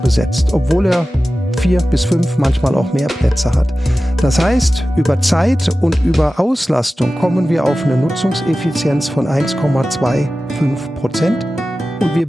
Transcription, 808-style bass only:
0.05 0.29 B1 loud
0.27 0.38 B2 loud
0.38 0.48 B1 loud
0.49 0.83 B1 loud
0.82 0.92 B2 loud
1.14 1.37 B2 loud
1.36 1.48 F#2 loud
1.47 1.57 B2 loud
1.58 2.03 B1 loud
2.01 2.42 B2 loud
2.45 2.68 B1 loud
2.66 2.87 F#3 loud
3.21 3.52 B1 loud
3.53 3.85 B1 loud
3.86 3.96 B2 loud
3.97 4.59 B1 loud
4.62 4.96 B1 loud
4.95 5.05 B2 loud
5.05 5.89 F#2 loud
5.92 6.13 B1 loud

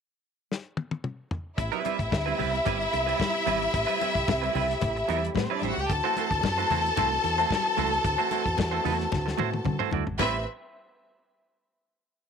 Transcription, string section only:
1.57 5.26 E4 medium
1.57 5.26 E5 loud
5.36 5.44 B3 medium
5.36 5.44 B4 medium
5.45 5.54 C4 medium
5.45 5.54 C5 medium
5.53 5.62 D4 medium
5.53 5.62 D5 medium
5.63 5.71 E4 medium
5.63 5.71 E5 medium
5.72 5.80 F#4 medium
5.72 5.80 F#5 medium
5.81 5.90 G4 medium
5.81 5.90 G5 medium
5.91 9.90 A4 medium
5.91 9.89 A5 loud
10.19 10.45 C4 medium
10.19 10.44 B4 medium
10.19 10.45 E5 loud

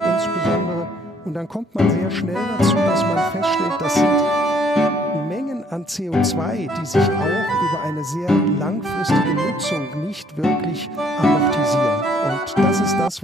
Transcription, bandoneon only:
0.00 0.55 E4 medium
0.00 0.55 E5 medium
2.35 2.59 B3 medium
2.35 2.59 B4 medium
2.62 2.73 C#4 medium
2.62 2.73 C#5 medium
2.75 2.87 D4 medium
2.75 2.88 D5 medium
2.87 3.12 E4 medium
2.87 3.12 E5 medium
3.16 3.28 F#4 medium
3.16 3.28 F#5 medium
3.42 3.67 E4 medium
3.42 3.67 E5 medium
3.70 3.75 C#4 medium
3.70 3.75 C#5 medium
3.83 4.87 D4 medium
3.83 4.87 D5 medium
6.69 6.82 E4 soft
6.69 6.81 E5 medium
6.94 7.08 F#4 soft
6.94 7.08 F#5 medium
7.08 7.22 G4 soft
7.08 7.21 G5 medium
7.21 7.48 A4 medium
7.21 7.46 A5 medium
7.48 7.74 B4 medium
7.48 7.74 B5 medium
8.84 9.08 G4 soft
8.84 9.09 G5 medium
9.11 9.22 A4 medium
9.11 9.23 A5 medium
9.25 9.30 B4 soft
9.25 9.32 B5 medium
9.37 9.49 C5 medium
9.37 9.50 C6 medium
9.64 9.76 D5 medium
9.64 9.77 D6 medium
10.98 11.22 D4 medium
10.98 11.25 D5 medium
11.24 11.36 E4 medium
11.24 11.37 E5 medium
11.37 11.50 F#4 medium
11.37 11.49 F#5 medium
11.49 12.00 D4 medium
11.49 12.00 D5 medium
12.02 12.29 E4 medium
12.02 12.28 E5 medium
12.29 12.43 F#4 medium
12.29 12.42 F#5 medium
12.56 13.08 G4 medium
12.56 13.08 G5 medium

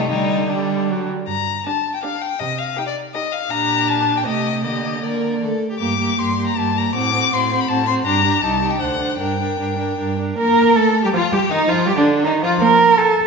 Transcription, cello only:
0.00 0.11 C3 medium
0.09 1.09 D3 medium
1.27 1.58 G2 medium
2.40 2.70 C3 medium
3.50 4.27 A#2 medium
4.25 4.65 C3 medium
4.63 5.40 D3 soft
5.41 5.49 D3 soft
5.80 6.14 G2 medium
6.19 6.52 G2 soft
6.56 6.90 G2 medium
6.94 7.27 A2 medium
7.32 7.64 A2 medium
7.68 8.01 A2 medium
8.06 8.39 G2 medium
8.43 8.76 C2 medium
8.80 9.15 D2 medium
9.19 9.54 G2 soft
9.59 9.94 G2 soft
9.99 10.34 G2 soft
10.38 10.77 A#4 medium
10.76 11.04 A4 medium
11.04 11.13 G4 medium
11.14 11.21 F4 medium
11.33 11.40 G4 medium
11.51 11.70 D#4 medium
11.68 11.89 F4 medium
11.87 11.97 G4 medium
11.97 12.05 D4 medium
12.25 12.43 D#4 medium
12.43 12.51 F4 medium
12.61 12.99 A#4 loud
12.98 13.26 A4 loud

